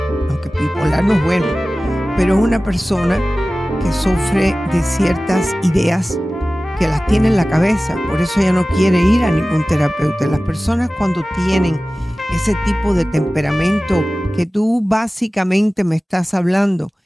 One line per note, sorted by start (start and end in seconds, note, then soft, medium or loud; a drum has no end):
0.00 0.20 D2 medium
0.00 0.10 D5 medium
0.09 0.20 G3 medium
0.09 0.20 C4 medium
0.09 0.20 D4 medium
0.09 0.21 D#4 medium
0.09 0.21 A4 medium
0.21 0.53 D#2 medium
0.53 0.85 F2 medium
0.53 0.73 A4 medium
0.53 0.74 C5 medium
0.74 0.90 F4 medium
0.74 0.91 A4 medium
0.85 1.18 C2 medium
0.85 1.06 G4 medium
0.90 1.08 A#4 medium
1.07 1.22 G4 medium
1.07 1.23 B4 medium
1.19 1.38 E2 medium
1.19 1.39 A4 medium
1.19 1.41 C5 medium
1.38 1.82 G3 medium
1.38 1.82 A#3 medium
1.38 1.82 D4 soft
1.38 1.83 E4 medium
1.38 1.83 A4 medium
1.38 1.55 A#4 medium
1.38 1.57 D5 medium
1.38 muted upright bass stroke soft
1.51 1.82 D2 medium
1.51 1.66 C5 medium
1.55 1.68 E5 medium
1.65 1.77 A4 medium
1.65 1.80 C5 medium
1.75 1.87 E4 medium
1.75 1.90 G4 medium
1.83 2.15 C2 medium
1.83 2.03 G3 medium
1.83 2.03 A#3 soft
1.83 2.07 C4 medium
1.83 2.03 D4 soft
1.83 2.03 E4 soft
1.83 2.03 A4 medium
1.89 2.09 E4 medium
2.05 2.18 D4 medium
2.05 2.19 F4 medium
2.16 2.48 A#1 medium
2.16 2.49 D4 medium
2.20 2.49 G4 medium
2.37 2.49 G#3 medium
2.37 2.49 C4 medium
2.37 2.49 D4 medium
2.37 2.49 F4 medium
2.37 2.49 G4 medium
2.49 2.81 G#1 medium
2.81 3.14 F1 medium
2.95 3.07 C5 medium
2.95 3.09 D#5 medium
3.05 3.18 A#4 medium
3.05 3.20 D5 medium
3.15 3.47 G1 medium
3.15 3.36 G#4 medium
3.15 3.37 C5 medium
3.37 3.51 G4 medium
3.37 3.53 A#4 medium
3.48 3.80 F1 medium
3.48 3.69 F4 medium
3.48 3.70 A4 medium
3.69 3.80 A3 medium
3.69 3.83 A3 medium
3.69 3.80 C4 medium
3.69 3.85 C4 medium
3.69 3.80 D4 medium
3.69 3.80 D#4 medium
3.69 3.80 G4 medium
3.80 4.12 G1 medium
3.80 4.01 C4 medium
3.80 4.02 D#4 medium
4.02 4.17 D#4 medium
4.02 4.18 G4 medium
4.13 4.44 C2 medium
4.13 4.34 F4 medium
4.13 4.35 A4 medium
4.35 4.49 D#4 medium
4.35 4.51 G4 medium
4.45 4.77 D2 medium
4.45 4.66 D4 medium
4.49 4.68 F4 medium
4.67 4.80 C4 medium
4.67 4.83 D#4 medium
4.78 5.10 C2 medium
4.78 4.98 C4 medium
4.78 5.00 E4 medium
4.99 5.14 D4 medium
4.99 5.17 F4 medium
5.11 5.30 E2 medium
5.11 5.31 E4 medium
5.15 5.33 G4 medium
5.31 5.42 G3 medium
5.31 5.42 A#3 medium
5.31 5.42 D4 medium
5.31 5.43 E4 medium
5.31 5.43 F4 medium
5.31 5.43 A4 medium
5.31 5.45 A4 medium
5.31 muted upright bass stroke soft
5.43 5.75 G2 medium
5.43 5.63 G4 medium
5.43 5.58 A#4 medium
5.75 6.08 A2 medium
6.08 6.40 F2 medium
6.08 6.58 G3 medium
6.08 6.58 C4 medium
6.08 6.58 D4 medium
6.08 6.58 D#4 medium
6.08 6.58 A4 medium
6.32 6.66 F4 medium
6.41 6.73 D2 medium
6.64 6.78 G4 medium
6.74 7.06 A1 medium
6.74 6.99 A4 medium
6.98 7.12 F4 medium
7.07 7.38 C2 medium
7.07 7.25 G3 medium
7.07 7.25 C4 soft
7.07 7.26 D4 soft
7.07 7.26 D#4 soft
7.07 7.64 G4 medium
7.07 7.26 A4 medium
7.39 7.71 A#1 medium
7.39 7.58 G#3 medium
7.39 7.59 C4 medium
7.39 7.59 D4 medium
7.39 7.59 F4 medium
7.39 7.59 G4 medium
7.62 7.94 A#4 medium
7.72 7.91 C2 medium
7.92 8.04 G#3 medium
7.92 8.04 C4 soft
7.92 8.04 D4 medium
7.92 8.04 F4 medium
7.92 8.04 G4 medium
7.92 8.11 C5 medium
7.92 muted upright bass stroke soft
8.04 8.24 D2 medium
8.09 8.27 D5 medium
8.24 8.43 A#4 medium
8.24 muted upright bass stroke soft
8.36 8.68 D#2 medium
8.41 8.93 C5 medium
8.69 9.02 F2 medium
8.69 9.19 A3 medium
8.69 9.20 C4 medium
8.69 9.20 D4 medium
8.69 9.20 D#4 medium
8.69 9.20 G4 medium
8.93 9.23 C5 medium
9.02 9.34 D2 medium
9.23 9.35 A3 medium
9.23 9.35 C4 medium
9.23 9.35 D4 medium
9.23 9.35 D#4 medium
9.23 9.35 G4 medium
9.23 9.41 D5 medium
9.35 9.67 D#2 medium
9.40 9.57 D#5 medium
9.58 9.74 C5 medium
9.68 9.87 F2 medium
9.72 10.23 D5 medium
9.88 muted upright bass stroke soft
10.01 10.33 A2 medium
10.21 10.33 A3 medium
10.21 10.33 C4 medium
10.21 10.33 D4 medium
10.21 10.33 D#4 medium
10.21 10.33 G4 medium
10.33 10.65 G2 medium
10.66 10.98 F2 medium
10.89 11.24 C5 medium
10.98 11.17 D#2 medium
11.19 11.66 A#4 medium
11.19 muted upright bass stroke soft
11.31 11.63 D2 medium
11.52 11.64 G#3 medium
11.52 11.64 C4 medium
11.52 11.64 D4 medium
11.52 11.64 F4 medium
11.52 11.64 G4 medium
11.64 11.96 C2 medium
11.98 12.16 A#1 medium
12.17 12.49 C5 loud
12.17 muted upright bass stroke soft
12.29 12.61 G#1 medium
12.52 12.93 A#4 medium
12.62 12.94 A#1 medium
12.95 13.14 G1 medium
13.15 13.27 G#3 medium
13.15 13.27 C4 medium
13.15 13.27 D4 medium
13.15 13.27 F4 medium
13.15 13.27 G4 medium
13.15 muted upright bass stroke soft
13.27 13.59 G#1 medium
13.49 13.84 D5 loud
13.59 13.91 D#2 medium
13.82 14.27 C5 medium
13.92 14.24 F2 medium
13.92 14.42 G3 medium
13.92 14.42 C4 medium
13.92 14.42 D4 medium
13.92 14.42 D#4 medium
13.92 14.42 A4 medium
14.24 14.43 G2 medium